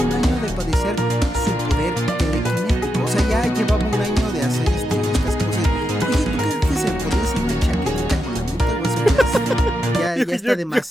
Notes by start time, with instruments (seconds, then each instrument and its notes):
Already playing: string section D#3 F#3 A#3 C#4 F#4
0.00 analog synth bass D#1, analog polysynth D#3 A#3 D#4 F#4 C#5, grand piano G#4
0.11 closed hi-hat
0.24 analog synth bass D#2, kick, snare, clap, closed hi-hat
0.36 analog polysynth D#3 A#3 D#4 F#4 D#5
0.48 analog synth bass D#1, closed hi-hat
0.60 closed hi-hat
0.73 analog synth bass A#1, string section A#2 D3 F3 D4 F4, analog polysynth A#2 A#3 D4 F4 D5, grand piano A#4, kick, closed hi-hat
0.97 analog synth bass A#2, grand piano A#4, closed hi-hat, high tom
1.10 analog synth bass A#2, analog polysynth A#2 A#3 D4 F4 D5, closed hi-hat
1.22 analog synth bass A#1, kick, snare, clap, closed hi-hat
1.34 grand piano A#4, kick, closed hi-hat
1.47 analog synth bass A#2, clap, closed hi-hat, high tom
1.59 analog synth bass A#2, analog polysynth A#2 A#3 D4 F4 D5, closed hi-hat
1.71 analog synth bass A#1, grand piano A#4, kick, closed hi-hat
1.96 analog polysynth A#2 A#3 D4 F4 D5, analog synth bass A#2, closed hi-hat
2.08 grand piano D5, closed hi-hat, high tom
2.20 analog synth bass A#1, kick, snare, clap, closed hi-hat
2.33 analog polysynth A#2 A#3 D4 F4 F5, high tom
2.45 analog synth bass A#2, grand piano B4, closed hi-hat
2.57 closed hi-hat
2.69 analog synth bass B1, string section B2 D#3 F#3 D#4 F#4, analog polysynth B2 B3 D#4 F#4 D#5, kick, closed hi-hat
2.82 grand piano G#4, closed hi-hat
2.94 analog synth bass B2, closed hi-hat, high tom
3.06 analog synth bass B2, analog polysynth B2 B3 D#4 F#4 D#5, closed hi-hat
3.18 analog synth bass B1, grand piano B4, kick, snare, clap, closed hi-hat
3.31 kick, closed hi-hat
3.43 analog synth bass B2, closed hi-hat, high tom
3.55 analog synth bass B2, analog polysynth B2 B3 D#4 F#4 D#5, closed hi-hat
3.68 analog synth bass B1, kick, closed hi-hat
3.81 high tom
3.92 analog synth bass B2, analog polysynth B2 B3 D#4 F#4 F#5, grand piano G#4, closed hi-hat
4.05 closed hi-hat
4.17 analog synth bass B1, analog polysynth B2 B3 D#4 F#4 D#5, kick, snare, clap, closed hi-hat
4.29 closed hi-hat
4.42 analog synth bass B2, closed hi-hat
4.54 analog polysynth G#2 B3 D#4 F#4 D#5, closed hi-hat
4.66 analog synth bass G#1, analog polysynth G#2 B3 D#4 G#4 D#5, string section G#3 G#4, grand piano G#4, kick, closed hi-hat
4.91 analog synth bass G#2, grand piano G#4, closed hi-hat, high tom
5.03 analog synth bass G#2, analog polysynth G#2 B3 D#4 G#4 D#5, closed hi-hat
5.15 analog synth bass G#1, kick, snare, clap, closed hi-hat
5.27 grand piano G#4, kick, closed hi-hat
5.40 analog synth bass G#2, clap, closed hi-hat, high tom
5.52 analog polysynth G#2 B3 D#4 G#4 D#5, analog synth bass G#2, closed hi-hat
5.64 analog synth bass G#1, grand piano A#4, kick, closed hi-hat
5.89 analog synth bass G#2, analog polysynth G#2 B3 D#4 G#4 D#5, closed hi-hat
6.00 grand piano B4, closed hi-hat, high tom
6.13 analog synth bass G#1, kick, snare, clap, closed hi-hat
6.26 analog polysynth G#2 B3 D#4 G#4 F5, high tom
6.38 analog synth bass G#2, grand piano A#4, closed hi-hat
6.51 closed hi-hat
6.62 analog synth bass D#2, analog polysynth D#3 A#3 D#4 F#4 C#5, string section F#3 A#3 C#4 F#4, kick, closed hi-hat
6.76 grand piano F#4
6.87 analog synth bass D#1, closed hi-hat, high tom
7.00 analog synth bass D#1, analog polysynth D#3 A#3 D#4 F#4 C#5, closed hi-hat
7.12 analog synth bass D#2, grand piano A#4, kick, snare, clap, closed hi-hat
7.24 kick, closed hi-hat
7.36 analog synth bass D#1, closed hi-hat, high tom
7.49 analog synth bass D#1, analog polysynth D#3 A#3 D#4 F#4 C#5, closed hi-hat
7.61 analog synth bass D#2, kick, closed hi-hat
7.73 high tom
7.86 analog synth bass D#1, analog polysynth D#3 A#3 D#4 F#4 C#5, grand piano G#4, closed hi-hat
7.98 closed hi-hat
8.10 analog synth bass D#2, kick, snare, clap, closed hi-hat
8.23 analog polysynth D#3 A#3 D#4 F#4 D#5
8.35 analog synth bass D#1, closed hi-hat
8.48 closed hi-hat
8.60 analog synth bass A#1, analog polysynth A#2 A#3 D4 F4 D5, string section D3 F3 A#3 F4 A#4, grand piano A#4, kick, closed hi-hat
8.84 analog synth bass A#2, grand piano A#4, closed hi-hat, high tom
8.96 analog synth bass A#2, analog polysynth A#2 A#3 D4 F4 D5, closed hi-hat
9.09 analog synth bass A#1, kick, snare, clap, closed hi-hat
9.21 grand piano A#4, kick, closed hi-hat
9.33 analog synth bass A#2, clap, closed hi-hat, high tom
9.46 analog synth bass A#2, analog polysynth A#2 A#3 D4 F4 D5, closed hi-hat
9.58 analog synth bass A#1, grand piano A#4, kick, closed hi-hat
9.83 analog synth bass A#2, analog polysynth A#2 A#3 D4 F4 D5, closed hi-hat
9.95 grand piano D5, closed hi-hat, high tom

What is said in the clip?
un año de padecer su poder telequinético. O sea, ya llevaba un año de hacer este, estas cosas. Oye, ¿tú crees que se podía hacer una chaquetita con la mente o eso ya es, ya, ya Yo- está yo- de más?